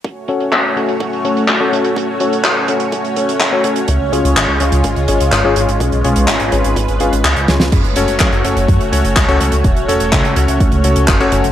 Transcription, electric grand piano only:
X:1
M:4/4
L:1/16
Q:1/4=125
K:F#m
V:1 name="Electric grand piano"
z2 [CFAc]4 [CFAc]2 z2 [CFAc]3 [CFAc] [CFAc] z | z2 [CFAc]4 [CFAc]2 z2 [CFAc]3 [CFAc] [CFAc] z | z2 [C^EGc]4 [CEGc]2 z2 [CEGc]3 [CEGc] [CEGc] z | z2 [C^EGc]4 [CEGc]2 z2 [CEG^e] z3 [CEGc] z |
z2 [CFAc]4 [CFAc]2 z2 [CFAc]3 [CFAc] [CFAc] z | z2 [CFAc]4 [CFAc]2 z2 [CFAc]3 [CFAc] [CFAc] z |]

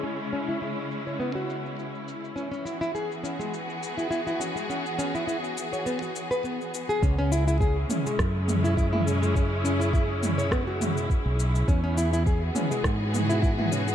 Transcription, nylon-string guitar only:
X:1
M:4/4
L:1/16
Q:"Swing 16ths" 1/4=103
K:C#m
V:1 name="Nylon-string guitar"
C z C E E z2 c B, F4 z3 | C C E E G z C G, z3 E E E C G, | C z C E E z2 c B, F z B B, z2 G | C C E E G z C G, z3 E E E C G, |
C z C E E z2 c B, F4 z3 | C C E E G z C G, z3 E E E C G, |]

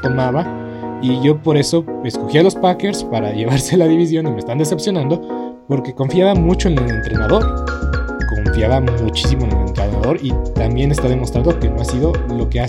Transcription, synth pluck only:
X:1
M:4/4
L:1/8
Q:"Swing 16ths" 1/4=114
K:Ebm
V:1 name="Synth pluck"
g'3 z4 z | z8 | z8 | z2 a' f' e' f' f' a' |
g'3 z4 z | z8 |]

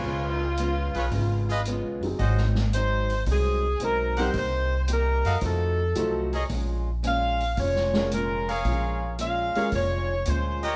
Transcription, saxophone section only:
X:1
M:4/4
L:1/8
Q:"Swing" 1/4=112
K:Bbm
V:1 name="Saxophone section"
F6- F z | z2 c2 A2 B c | c2 B2 =A3 z | z2 f2 d2 B A |
z2 f2 d2 c B |]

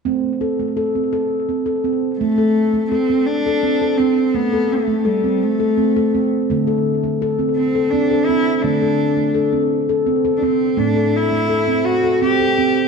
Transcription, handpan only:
X:1
M:6/8
L:1/16
Q:3/8=56
K:Am
V:1 name="Handpan"
C2 A A, A C A2 C A C2 | A, A2 A, A C2 A C A C2 | A, A2 A, A C2 A C A C2 | A, A2 A, A C2 A C A C2 |
A, A2 A, A C2 A C A C2 | A, A2 A, A C2 A C A C2 |]
V:2 name="Handpan" clef=bass
A,12 | z12 | z12 | D,12 |
D,12 | A,,12 |]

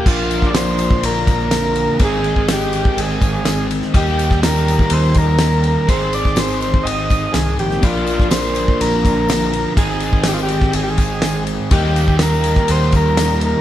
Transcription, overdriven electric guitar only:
X:1
M:4/4
L:1/8
Q:1/4=124
K:Bbmix
V:1 name="Overdriven electric guitar"
[B,,D,F,B,DB]8 | [A,CEA]8 | [E,G,B,EG]8 | [A,,E,A,CEA]8 |
[B,,D,F,B,DB]8 | [A,,E,A,CEA]8 | [E,G,B,EG]8 |]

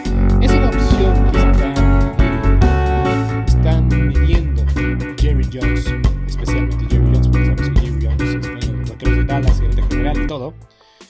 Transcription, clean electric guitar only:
X:1
M:4/4
L:1/16
Q:"Swing 16ths" 1/4=70
K:F#phr
V:1 name="Clean electric guitar"
z2 [CFA] [CFA] z2 [CFA] [CFA] z2 [CFA] [CFA] z2 [CFA] [CFA] | [K:Bm] z2 [DFB] [DFB] z2 [DFB] [DFB] z2 [DFB] [DFB] z2 [DFB] z | z2 [DFB] [DFB] z2 [DFB] [DFB] z2 [DFB] [DFB] z2 [DFB] [DFB] |]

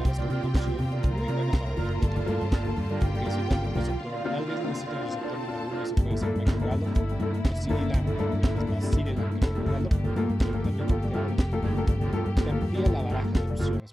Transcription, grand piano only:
X:1
M:4/4
L:1/16
Q:"Swing 16ths" 1/4=122
K:Cmix
V:1 name="Grand piano"
z16 | [G,,D,] z [A,B,F] [B,F] z [A,B,F] z [G,,D,] [B,F] [G,,D,] [B,F] z [B,F] [G,,D,] [B,F] z | z2 [C,B,DF] [DF] z [C,B,DF] z2 [DF] z [DF] z [DF] z [DF] z | [C,G,] z [B,DEA] [EA] z [B,DEA] z [C,G,] [EA] [C,G,] [EA] z3 [B,DEA] z |
[C,G,] z [B,DEA] [EA] z [B,DEA] z [C,G,] [EA] [C,G,] [EA] z [EA] [C,G,] [EA] z | [G,,D,] z [B,FA] [FA] z [B,FA] z [G,,D,] [FA] [G,,D,] [FA] z2 [B,FA] [G,,D,] [B,FA] | [G,,D,] z [B,FA] [FA] z [B,FA] z [G,,D,] [FA] [G,,D,] [FA] z [FA] [G,,D,] [FA] z |]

